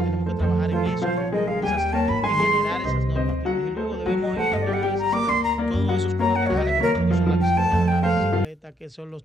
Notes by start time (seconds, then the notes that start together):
Already playing: F2 F3 F4 F5
0.26 A3 A4 C5
0.39 F2 A3 A4 C5
0.71 A3 F4 A4 C5
0.85 A#1 A4
1.02 F3 F4 C5 F5
1.17 C#5
1.32 G#3 G#4 A#4 D#5
1.47 G#3 G#4 A#4 F5
1.62 D#2 G3 G4 G5 G#5
1.77 G5
1.93 A#3 A#4 C#5 A5
2.08 G#1 B5
2.23 G#3 G#4 G#5 C6
2.39 G#3 G#4 G#5
2.69 C4 C5 D#5
2.84 C2 C4 C5 D#5
3.15 C4 C5 D#5
3.29 D2
3.45 F#3 F#4 F#5
3.76 A3 A4 C5
3.91 A3 A4 C5
4.06 A1 F#3 F#4 F#5
4.22 D#5
4.36 A1 A3 A4 C5 F#5
4.52 G1 D#5
4.62 D5
4.67 G3 G4 G5
4.73 F#5
4.82 G3 G4 G5
4.99 A#5
5.12 A#3 A#4 D5 D6
5.27 D2 A#3 A#4 D5 C6
5.44 A#5
5.58 A#3 A#4 D5
5.73 F#2
5.88 F#3 F#4 F#5
6.19 A#3 A#4 C#5 A#5
6.34 A#3 A#4 C#5 F#5
6.46 C#2 F#3 F#4 C#5 F#5
6.57 D#5
6.66 E5
6.80 D#2 A#3 A#4 C#5
6.95 F2
7.11 F3 F4 F5
7.26 F3 F4 F5
7.41 G5
7.56 A3 A4 C5 A5
7.71 F2 A3 A4 C5
7.88 G5
8.02 A3 A4 C5 F5
8.17 G2
8.32 F3 F4 F5